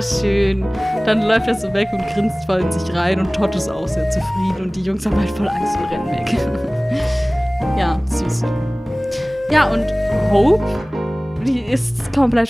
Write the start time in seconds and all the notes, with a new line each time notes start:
Already playing: B4
0.00 cajon slap
0.10 B1 A3 D#4 F#4 B4, cajon bass
0.42 cajon bass, cajon slap
0.61 A3 D#4 F#4 B4, cajon slap
0.74 D#2 F#5, cajon slap
0.92 A3 D#4 F#4 B4
0.97 D#5
1.06 cajon slap
1.18 F5
1.25 muted upright bass stroke
1.36 C#2 F#5, cajon bass
1.60 D#5
1.68 B1, cajon bass
1.80 F5
1.88 cajon slap
1.99 D#2, cajon slap
2.19 cajon bass
2.29 cajon bass
2.50 cajon slap
2.60 E2 G#3 D#4 E4 B4, cajon bass
2.92 cajon bass, cajon slap
3.10 G#3 D#4 E4 F#4, cajon slap
3.24 C#2 D#5, cajon slap
3.42 G#3 D#4 E4 G#4
3.56 C#5, cajon bass, cajon slap
3.75 muted upright bass stroke, cajon slap
3.86 B1 D#5, cajon bass
4.18 G#1 A#5, cajon bass
4.38 cajon slap
4.49 C#2, cajon slap
4.69 cajon bass
5.00 cajon slap
5.10 D2 G#3 D4 F4 C5, cajon bass
5.42 G#5, cajon bass, cajon slap
5.60 G#3 D4 F4 G#4, cajon slap
5.74 F2, cajon slap
5.92 G#3 D4 F4 C5
6.05 F5, cajon bass, cajon slap
6.25 muted upright bass stroke, cajon slap
6.34 C#2 G3 C#4 F4 B4 C#5, cajon bass
6.68 A#1 D#5, cajon bass
6.88 cajon slap
6.99 B1, cajon slap
7.19 cajon bass
7.29 F5, cajon bass
7.50 cajon slap
7.60 C2 A#3 D4 D#4 C5 G5, cajon bass
7.92 cajon bass, cajon slap
8.10 A#3 D4 D#4 A#4, cajon slap
8.24 A#1, cajon slap
8.41 A#3 D4 D#4 C5
8.56 cajon bass, cajon slap
8.75 muted upright bass stroke, cajon slap
8.86 G1 C5, cajon bass
9.18 cajon bass
9.38 cajon slap
9.49 G1 D5, cajon slap
9.69 cajon bass
9.82 D#5
10.00 cajon slap
10.09 G#1 G#3 C4 F#4 A#4, cajon bass
10.42 cajon bass, cajon slap
10.60 G#3 C4 F#4 A#4
10.74 D#2, cajon slap
10.93 G#3 C4 F#4 A#4
11.07 cajon slap
11.25 cajon slap
11.36 C2, cajon bass
11.68 A#1, cajon bass
11.88 cajon slap
11.98 F#1, cajon slap
12.19 cajon bass
12.29 cajon bass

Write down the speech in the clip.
schön. Dann läuft er so weg und grinst voll in sich rein und Todd ist auch sehr zufrieden und die Jungs haben halt voll Angst und rennen weg. ja, süß. Ja, und Hope, die ist komplett